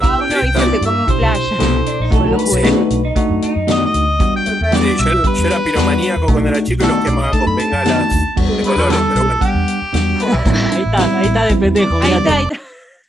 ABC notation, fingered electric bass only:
X:1
M:4/4
L:1/16
Q:1/4=115
K:Em
V:1 name="Fingered electric bass" clef=bass
C,, z2 C,,3 G,,2 z C,, z2 C,,2 z ^A,,, | B,,,2 z B,,,2 z B,,,2 z F,, z F,,3 D,,2 | E,, z2 E,,3 B,,,2 z E,, z2 E,,2 z E,, | B,,,2 z B,,,2 z B,,,2 z F,, z F,,3 ^D,, z |
E,, z2 E,,3 B,,,2 z E,, z2 E,,2 z B,,, | A,,,2 z A,,,2 z A,,,2 z E,, z E,,3 =F,,,2 |]